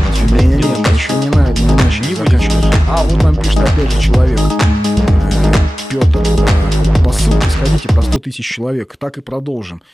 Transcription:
0.04 0.26 G#1 medium
0.04 clap soft
0.04 shekere soft
0.15 open hi-hat loud
0.15 shekere medium
0.28 0.61 G#1 medium
0.28 closed hi-hat medium
0.28 shekere soft
0.39 kick loud
0.39 closed hi-hat medium
0.39 shekere medium
0.52 shekere soft
0.62 0.85 G#3 medium
0.62 0.85 D#4 medium
0.62 0.85 G#4 medium
0.62 open hi-hat loud
0.62 shekere medium
0.75 closed hi-hat soft
0.75 shekere soft
0.85 kick loud
0.85 clap loud
0.85 closed hi-hat medium
0.85 shekere medium
0.99 shekere soft
1.09 1.24 G#3 medium
1.09 1.24 D#4 medium
1.09 1.24 G#4 medium
1.09 open hi-hat loud
1.09 shekere loud
1.22 closed hi-hat soft
1.22 shekere soft
1.33 1.54 G#1 loud
1.33 kick loud
1.33 closed hi-hat medium
1.33 shekere medium
1.45 shekere soft
1.56 1.90 G#1 loud
1.56 open hi-hat loud
1.56 shekere medium
1.69 1.91 G#3 medium
1.69 1.91 D#4 medium
1.69 1.91 G#4 medium
1.69 closed hi-hat soft
1.69 shekere soft
1.79 kick loud
1.79 clap loud
1.79 closed hi-hat medium
1.79 shekere soft
1.92 shekere soft
2.03 open hi-hat loud
2.03 shekere loud
2.16 closed hi-hat medium
2.16 shekere soft
2.26 kick loud
2.26 closed hi-hat medium
2.26 shekere medium
2.39 2.61 A1 loud
2.39 2.48 G#3 medium
2.39 2.48 D#4 medium
2.39 2.48 G#4 medium
2.39 shekere soft
2.50 2.60 G#3 medium
2.50 2.60 D#4 medium
2.50 2.60 G#4 medium
2.50 open hi-hat loud
2.50 shekere loud
2.63 2.84 G#1 loud
2.63 2.76 G#3 medium
2.63 2.76 D#4 medium
2.63 2.76 G#4 medium
2.63 closed hi-hat soft
2.63 shekere soft
2.73 kick loud
2.73 clap loud
2.73 closed hi-hat medium
2.73 shekere medium
2.86 3.07 G#1 loud
2.86 shekere soft
2.97 open hi-hat loud
2.97 shekere medium
3.09 3.42 G#1 medium
3.09 closed hi-hat medium
3.09 shekere soft
3.20 kick loud
3.20 closed hi-hat medium
3.20 shekere soft
3.33 shekere soft
3.44 3.78 G#1 loud
3.44 open hi-hat loud
3.44 shekere medium
3.56 3.69 G#3 medium
3.56 3.69 D#4 medium
3.56 3.70 G#4 loud
3.56 closed hi-hat medium
3.56 shekere soft
3.67 kick loud
3.67 clap loud
3.67 closed hi-hat medium
3.67 shekere medium
3.79 4.01 G#1 loud
3.79 clap soft
3.79 shekere soft
3.90 open hi-hat loud
3.90 shekere medium
4.03 4.48 G#1 medium
4.03 closed hi-hat medium
4.03 shekere soft
4.13 kick loud
4.13 closed hi-hat medium
4.13 shekere soft
4.27 shekere soft
4.37 4.48 G#3 medium
4.37 4.48 D#4 medium
4.37 4.48 G#4 medium
4.37 open hi-hat loud
4.37 shekere medium
4.50 4.72 G#3 medium
4.50 4.72 D#4 medium
4.50 4.72 G#4 loud
4.50 closed hi-hat soft
4.50 shekere soft
4.60 kick loud
4.60 clap loud
4.60 closed hi-hat medium
4.60 shekere soft
4.74 shekere soft
4.84 5.41 G#3 medium
4.84 5.41 D#4 medium
4.84 5.41 G#4 medium
4.84 open hi-hat loud
4.84 shekere medium
4.97 5.06 B1 loud
4.97 closed hi-hat medium
4.97 shekere soft
5.07 5.29 G#1 loud
5.07 kick loud
5.07 closed hi-hat medium
5.07 shekere soft
5.20 shekere soft
5.31 5.65 G#1 loud
5.31 open hi-hat loud
5.31 shekere medium
5.44 5.66 G#3 medium
5.44 5.66 D#4 medium
5.44 5.66 G#4 medium
5.44 closed hi-hat medium
5.44 shekere soft
5.54 kick loud
5.54 clap loud
5.54 closed hi-hat medium
5.54 shekere soft
5.67 shekere soft
5.78 open hi-hat loud
5.78 shekere medium
5.91 closed hi-hat medium
5.91 shekere soft
6.01 kick loud
6.01 closed hi-hat medium
6.01 shekere soft
6.14 6.36 A1 medium
6.14 6.23 G#3 medium
6.14 6.23 D#4 medium
6.14 6.23 G#4 medium
6.14 shekere soft
6.25 6.35 G#3 medium
6.25 6.35 D#4 medium
6.25 6.35 G#4 medium
6.25 open hi-hat loud
6.25 shekere medium
6.38 6.59 G#1 loud
6.38 6.51 G#3 medium
6.38 6.51 D#4 medium
6.38 6.51 G#4 medium
6.38 closed hi-hat medium
6.38 shekere soft
6.48 kick loud
6.48 clap loud
6.48 closed hi-hat medium
6.48 shekere soft
6.61 6.82 G#1 loud
6.61 shekere soft
6.71 open hi-hat loud
6.71 shekere medium
6.84 7.17 G#1 medium
6.84 closed hi-hat medium
6.84 shekere soft
6.95 kick loud
6.95 closed hi-hat medium
6.95 shekere medium
7.08 shekere soft
7.19 7.53 G#1 loud
7.19 open hi-hat loud
7.19 shekere medium
7.31 7.44 G#3 medium
7.31 7.44 D#4 medium
7.31 7.44 G#4 loud
7.31 closed hi-hat medium
7.31 shekere soft
7.41 kick loud
7.41 clap loud
7.41 closed hi-hat medium
7.41 shekere soft
7.54 7.76 G#1 loud
7.54 clap soft
7.54 shekere soft
7.65 open hi-hat loud
7.65 shekere medium
7.78 closed hi-hat medium
7.78 shekere soft
7.89 kick loud
7.89 closed hi-hat medium
7.89 shekere medium
8.02 8.16 B1 loud
8.02 open hi-hat medium
8.02 shekere soft
8.12 8.16 G#3 medium
8.12 8.16 D#4 medium
8.12 8.16 G#4 medium
8.12 open hi-hat loud
8.12 shekere medium

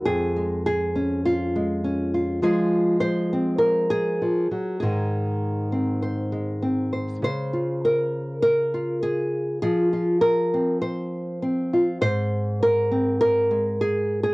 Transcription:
0.00 0.36 G#3 soft
0.05 2.41 F2 medium
0.05 0.65 G#4 medium
0.36 1.55 G#3 soft
0.66 1.25 G#4 medium
0.95 1.83 C#4 soft
1.25 2.13 F4 medium
1.56 2.43 G#3 soft
1.84 2.40 C#4 soft
2.14 2.42 F4 soft
2.42 4.20 F3 medium
2.42 4.21 G#3 soft
2.42 3.00 F4 soft
2.42 3.32 G#4 medium
3.00 3.58 C5 medium
3.33 3.90 C4 soft
3.58 4.50 A#4 medium
3.90 4.79 G#4 medium
4.22 4.51 F3 medium
4.51 4.81 F#3 medium
4.80 7.19 G#2 medium
4.80 7.23 D#3 soft
4.80 6.32 G#3 soft
4.80 5.71 G#4 medium
5.72 6.61 C4 soft
6.02 6.91 C5 soft
6.32 7.53 G#3 soft
6.62 7.23 C4 soft
6.93 7.19 C5 soft
7.22 9.59 C#3 medium
7.22 8.43 C5 medium
7.53 8.73 F4 soft
7.85 8.41 A#4 medium
8.42 9.02 A#4 medium
8.74 9.60 F4 soft
9.03 9.61 G#4 medium
9.62 11.98 F3 medium
9.62 10.52 G#4 medium
9.93 10.21 F4 soft
10.21 10.81 A#4 medium
10.54 11.41 C4 soft
10.82 11.71 C5 medium
11.42 12.90 C4 soft
11.73 12.01 F4 soft
12.01 14.34 G#2 medium
12.01 12.61 C5 loud
12.63 13.20 A#4 medium
12.91 13.80 C4 soft
13.21 14.34 A#4 medium
13.51 14.34 G#3 soft
13.81 14.22 G#4 medium
14.23 14.34 G#4 medium

